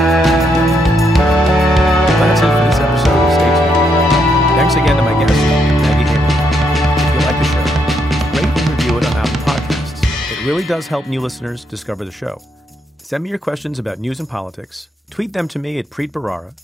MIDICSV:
0, 0, Header, 1, 7, 480
1, 0, Start_track
1, 0, Key_signature, 2, "major"
1, 0, Tempo, 613497
1, 904, Time_signature, 6, 3, 24, 8
1, 1874, Tempo, 673401
1, 2834, Tempo, 739827
1, 3314, Tempo, 820793
1, 6194, Tempo, 831025
1, 8747, End_track
2, 0, Start_track
2, 0, Title_t, "String section"
2, 0, Program_c, 0, 48
2, 0, Note_on_c, 0, 64, 87
2, 0, Note_on_c, 0, 71, 79
2, 0, Note_on_c, 0, 73, 74
2, 0, Note_on_c, 0, 81, 98
2, 875, Note_off_c, 0, 71, 0
2, 876, Note_off_c, 0, 73, 0
2, 891, Note_off_c, 0, 64, 0
2, 900, Note_on_c, 0, 74, 79
2, 905, Note_on_c, 0, 66, 85
2, 908, Note_on_c, 0, 69, 76
2, 2318, Note_off_c, 0, 81, 0
2, 2327, Note_off_c, 0, 74, 0
2, 2330, Note_off_c, 0, 66, 0
2, 2331, Note_off_c, 0, 69, 0
2, 2336, Note_on_c, 0, 62, 79
2, 2343, Note_on_c, 0, 76, 74
2, 2343, Note_on_c, 0, 83, 96
2, 2345, Note_on_c, 0, 67, 72
2, 3767, Note_off_c, 0, 62, 0
2, 3770, Note_off_c, 0, 76, 0
2, 3770, Note_off_c, 0, 83, 0
2, 3771, Note_off_c, 0, 67, 0
2, 3780, Note_on_c, 0, 66, 72
2, 3781, Note_on_c, 0, 81, 86
2, 3783, Note_on_c, 0, 50, 76
2, 3783, Note_on_c, 0, 69, 75
2, 3784, Note_on_c, 0, 62, 67
2, 6624, Note_off_c, 0, 66, 0
2, 6624, Note_off_c, 0, 81, 0
2, 6625, Note_off_c, 0, 50, 0
2, 6625, Note_off_c, 0, 69, 0
2, 6626, Note_off_c, 0, 62, 0
2, 8747, End_track
3, 0, Start_track
3, 0, Title_t, "Steel-string acoustic guitar"
3, 0, Program_c, 1, 25
3, 0, Note_on_c, 1, 52, 67
3, 0, Note_on_c, 1, 59, 72
3, 0, Note_on_c, 1, 61, 73
3, 181, Note_off_c, 1, 52, 0
3, 190, Note_on_c, 1, 52, 76
3, 419, Note_off_c, 1, 61, 0
3, 428, Note_on_c, 1, 61, 75
3, 653, Note_off_c, 1, 59, 0
3, 663, Note_on_c, 1, 59, 69
3, 899, Note_off_c, 1, 52, 0
3, 902, Note_on_c, 1, 54, 94
3, 903, Note_off_c, 1, 61, 0
3, 906, Note_on_c, 1, 62, 76
3, 949, Note_off_c, 1, 59, 0
3, 1130, Note_off_c, 1, 54, 0
3, 1140, Note_on_c, 1, 54, 70
3, 1384, Note_on_c, 1, 57, 72
3, 1616, Note_off_c, 1, 54, 0
3, 1626, Note_on_c, 1, 54, 71
3, 2097, Note_off_c, 1, 57, 0
3, 2106, Note_on_c, 1, 57, 65
3, 2341, Note_off_c, 1, 54, 0
3, 2344, Note_on_c, 1, 52, 77
3, 2349, Note_on_c, 1, 67, 76
3, 2365, Note_off_c, 1, 62, 0
3, 2390, Note_off_c, 1, 57, 0
3, 2589, Note_on_c, 1, 59, 69
3, 2838, Note_on_c, 1, 62, 66
3, 3062, Note_off_c, 1, 59, 0
3, 3069, Note_on_c, 1, 59, 77
3, 3307, Note_off_c, 1, 67, 0
3, 3315, Note_on_c, 1, 67, 65
3, 3544, Note_off_c, 1, 62, 0
3, 3547, Note_on_c, 1, 62, 60
3, 3757, Note_off_c, 1, 59, 0
3, 3760, Note_on_c, 1, 57, 83
3, 3783, Note_off_c, 1, 52, 0
3, 3804, Note_off_c, 1, 62, 0
3, 3806, Note_on_c, 1, 62, 74
3, 3831, Note_off_c, 1, 67, 0
3, 3843, Note_on_c, 1, 66, 87
3, 6637, Note_off_c, 1, 57, 0
3, 6660, Note_off_c, 1, 62, 0
3, 6678, Note_off_c, 1, 66, 0
3, 8747, End_track
4, 0, Start_track
4, 0, Title_t, "Grand piano"
4, 0, Program_c, 2, 0
4, 0, Control_c, 2, 64, 127
4, 0, Note_on_c, 2, 52, 62
4, 183, Note_off_c, 2, 52, 0
4, 194, Note_on_c, 2, 52, 64
4, 420, Note_off_c, 2, 52, 0
4, 432, Note_on_c, 2, 52, 71
4, 661, Note_off_c, 2, 52, 0
4, 673, Note_on_c, 2, 52, 63
4, 899, Note_off_c, 2, 52, 0
4, 907, Note_on_c, 2, 54, 78
4, 915, Control_c, 2, 64, 0
4, 1034, Control_c, 2, 64, 127
4, 1150, Note_on_c, 2, 50, 73
4, 2083, Note_off_c, 2, 50, 0
4, 2316, Note_off_c, 2, 54, 0
4, 2349, Note_on_c, 2, 52, 76
4, 2352, Control_c, 2, 64, 0
4, 2456, Control_c, 2, 64, 127
4, 2576, Note_off_c, 2, 52, 0
4, 2587, Note_on_c, 2, 52, 60
4, 2826, Note_off_c, 2, 52, 0
4, 2837, Note_on_c, 2, 52, 57
4, 3068, Note_off_c, 2, 52, 0
4, 3078, Note_on_c, 2, 52, 57
4, 3318, Note_off_c, 2, 52, 0
4, 3326, Note_on_c, 2, 79, 73
4, 3327, Note_on_c, 2, 52, 62
4, 3426, Note_off_c, 2, 79, 0
4, 3436, Note_on_c, 2, 76, 56
4, 3540, Note_off_c, 2, 52, 0
4, 3540, Note_off_c, 2, 76, 0
4, 3549, Note_on_c, 2, 52, 57
4, 3551, Note_on_c, 2, 73, 70
4, 3667, Note_on_c, 2, 38, 65
4, 3716, Note_on_c, 2, 45, 55
4, 3768, Note_on_c, 2, 57, 56
4, 3770, Note_off_c, 2, 73, 0
4, 3778, Note_off_c, 2, 52, 0
4, 3791, Control_c, 2, 64, 0
4, 3817, Note_on_c, 2, 62, 53
4, 3866, Note_on_c, 2, 66, 52
4, 3881, Control_c, 2, 64, 127
4, 3915, Note_on_c, 2, 74, 67
4, 6568, Note_off_c, 2, 38, 0
4, 6592, Note_off_c, 2, 45, 0
4, 6618, Note_off_c, 2, 57, 0
4, 6642, Note_off_c, 2, 62, 0
4, 6666, Note_off_c, 2, 66, 0
4, 6691, Note_off_c, 2, 74, 0
4, 8124, Control_c, 2, 64, 0
4, 8747, End_track
5, 0, Start_track
5, 0, Title_t, "Tenor saxophone"
5, 0, Program_c, 3, 66
5, 0, Note_on_c, 3, 52, 104
5, 682, Note_off_c, 3, 52, 0
5, 921, Note_on_c, 3, 50, 103
5, 1159, Note_on_c, 3, 54, 118
5, 1170, Note_off_c, 3, 50, 0
5, 1647, Note_on_c, 3, 52, 101
5, 1659, Note_off_c, 3, 54, 0
5, 1880, Note_off_c, 3, 52, 0
5, 1884, Note_on_c, 3, 50, 101
5, 2113, Note_on_c, 3, 49, 87
5, 2123, Note_off_c, 3, 50, 0
5, 2353, Note_on_c, 3, 50, 90
5, 2363, Note_off_c, 3, 49, 0
5, 3320, Note_off_c, 3, 50, 0
5, 8747, End_track
6, 0, Start_track
6, 0, Title_t, "Picked electric bass"
6, 0, Program_c, 4, 34
6, 0, Note_on_c, 4, 40, 107
6, 161, Note_off_c, 4, 40, 0
6, 195, Note_on_c, 4, 35, 91
6, 640, Note_off_c, 4, 35, 0
6, 671, Note_on_c, 4, 33, 106
6, 891, Note_off_c, 4, 33, 0
6, 901, Note_on_c, 4, 38, 106
6, 1595, Note_off_c, 4, 38, 0
6, 1625, Note_on_c, 4, 33, 97
6, 2078, Note_off_c, 4, 33, 0
6, 2106, Note_on_c, 4, 35, 91
6, 2328, Note_off_c, 4, 35, 0
6, 2344, Note_on_c, 4, 40, 103
6, 3046, Note_off_c, 4, 40, 0
6, 3070, Note_on_c, 4, 35, 84
6, 3545, Note_off_c, 4, 35, 0
6, 3545, Note_on_c, 4, 33, 97
6, 3769, Note_off_c, 4, 33, 0
6, 3783, Note_on_c, 4, 38, 103
6, 6625, Note_off_c, 4, 38, 0
6, 8747, End_track
7, 0, Start_track
7, 0, Title_t, "Drums"
7, 188, Note_on_c, 9, 51, 60
7, 198, Note_on_c, 9, 38, 104
7, 267, Note_off_c, 9, 51, 0
7, 276, Note_off_c, 9, 38, 0
7, 429, Note_on_c, 9, 51, 44
7, 507, Note_off_c, 9, 51, 0
7, 668, Note_on_c, 9, 36, 82
7, 671, Note_on_c, 9, 51, 40
7, 746, Note_off_c, 9, 36, 0
7, 749, Note_off_c, 9, 51, 0
7, 902, Note_on_c, 9, 51, 80
7, 904, Note_on_c, 9, 36, 127
7, 981, Note_off_c, 9, 51, 0
7, 982, Note_off_c, 9, 36, 0
7, 1144, Note_on_c, 9, 51, 52
7, 1222, Note_off_c, 9, 51, 0
7, 1380, Note_on_c, 9, 51, 49
7, 1382, Note_on_c, 9, 36, 101
7, 1458, Note_off_c, 9, 51, 0
7, 1461, Note_off_c, 9, 36, 0
7, 1623, Note_on_c, 9, 51, 71
7, 1632, Note_on_c, 9, 38, 107
7, 1701, Note_off_c, 9, 51, 0
7, 1711, Note_off_c, 9, 38, 0
7, 1873, Note_on_c, 9, 51, 40
7, 1944, Note_off_c, 9, 51, 0
7, 2107, Note_on_c, 9, 51, 35
7, 2108, Note_on_c, 9, 36, 83
7, 2179, Note_off_c, 9, 36, 0
7, 2179, Note_off_c, 9, 51, 0
7, 2343, Note_on_c, 9, 36, 123
7, 2343, Note_on_c, 9, 51, 76
7, 2414, Note_off_c, 9, 36, 0
7, 2414, Note_off_c, 9, 51, 0
7, 2587, Note_on_c, 9, 51, 51
7, 2659, Note_off_c, 9, 51, 0
7, 2837, Note_on_c, 9, 51, 50
7, 2902, Note_off_c, 9, 51, 0
7, 3068, Note_on_c, 9, 51, 69
7, 3076, Note_on_c, 9, 38, 115
7, 3133, Note_off_c, 9, 51, 0
7, 3141, Note_off_c, 9, 38, 0
7, 3314, Note_on_c, 9, 51, 38
7, 3372, Note_off_c, 9, 51, 0
7, 3544, Note_on_c, 9, 36, 88
7, 3544, Note_on_c, 9, 51, 40
7, 3602, Note_off_c, 9, 51, 0
7, 3603, Note_off_c, 9, 36, 0
7, 3782, Note_on_c, 9, 36, 126
7, 3782, Note_on_c, 9, 49, 110
7, 3841, Note_off_c, 9, 36, 0
7, 3841, Note_off_c, 9, 49, 0
7, 4026, Note_on_c, 9, 43, 51
7, 4084, Note_off_c, 9, 43, 0
7, 4099, Note_on_c, 9, 38, 49
7, 4157, Note_off_c, 9, 38, 0
7, 4161, Note_on_c, 9, 43, 54
7, 4219, Note_off_c, 9, 43, 0
7, 4236, Note_on_c, 9, 38, 51
7, 4293, Note_on_c, 9, 43, 58
7, 4294, Note_off_c, 9, 38, 0
7, 4352, Note_off_c, 9, 43, 0
7, 4369, Note_on_c, 9, 38, 61
7, 4427, Note_off_c, 9, 38, 0
7, 4429, Note_on_c, 9, 43, 58
7, 4487, Note_off_c, 9, 43, 0
7, 4502, Note_on_c, 9, 38, 58
7, 4561, Note_off_c, 9, 38, 0
7, 4562, Note_on_c, 9, 43, 60
7, 4621, Note_off_c, 9, 43, 0
7, 4635, Note_on_c, 9, 38, 53
7, 4694, Note_off_c, 9, 38, 0
7, 4695, Note_on_c, 9, 43, 66
7, 4754, Note_off_c, 9, 43, 0
7, 4769, Note_on_c, 9, 38, 64
7, 4828, Note_off_c, 9, 38, 0
7, 4831, Note_on_c, 9, 43, 60
7, 4889, Note_off_c, 9, 43, 0
7, 4899, Note_on_c, 9, 38, 72
7, 4958, Note_off_c, 9, 38, 0
7, 4961, Note_on_c, 9, 43, 70
7, 5020, Note_off_c, 9, 43, 0
7, 5035, Note_on_c, 9, 38, 67
7, 5094, Note_off_c, 9, 38, 0
7, 5094, Note_on_c, 9, 43, 65
7, 5153, Note_off_c, 9, 43, 0
7, 5169, Note_on_c, 9, 38, 71
7, 5228, Note_off_c, 9, 38, 0
7, 5230, Note_on_c, 9, 43, 75
7, 5289, Note_off_c, 9, 43, 0
7, 5302, Note_on_c, 9, 38, 80
7, 5360, Note_off_c, 9, 38, 0
7, 5362, Note_on_c, 9, 43, 72
7, 5421, Note_off_c, 9, 43, 0
7, 5435, Note_on_c, 9, 38, 80
7, 5493, Note_off_c, 9, 38, 0
7, 5495, Note_on_c, 9, 43, 85
7, 5553, Note_off_c, 9, 43, 0
7, 5567, Note_on_c, 9, 38, 81
7, 5626, Note_off_c, 9, 38, 0
7, 5628, Note_on_c, 9, 43, 81
7, 5686, Note_off_c, 9, 43, 0
7, 5700, Note_on_c, 9, 38, 92
7, 5758, Note_off_c, 9, 38, 0
7, 5761, Note_on_c, 9, 43, 87
7, 5819, Note_off_c, 9, 43, 0
7, 5832, Note_on_c, 9, 38, 86
7, 5890, Note_off_c, 9, 38, 0
7, 5894, Note_on_c, 9, 43, 90
7, 5952, Note_off_c, 9, 43, 0
7, 5966, Note_on_c, 9, 38, 85
7, 6024, Note_off_c, 9, 38, 0
7, 6026, Note_on_c, 9, 43, 78
7, 6085, Note_off_c, 9, 43, 0
7, 6099, Note_on_c, 9, 38, 91
7, 6157, Note_off_c, 9, 38, 0
7, 6159, Note_on_c, 9, 43, 95
7, 6217, Note_off_c, 9, 43, 0
7, 6231, Note_on_c, 9, 38, 91
7, 6289, Note_off_c, 9, 38, 0
7, 6293, Note_on_c, 9, 43, 93
7, 6351, Note_off_c, 9, 43, 0
7, 6364, Note_on_c, 9, 38, 99
7, 6422, Note_off_c, 9, 38, 0
7, 6554, Note_on_c, 9, 49, 102
7, 6555, Note_on_c, 9, 36, 114
7, 6612, Note_off_c, 9, 49, 0
7, 6613, Note_off_c, 9, 36, 0
7, 8747, End_track
0, 0, End_of_file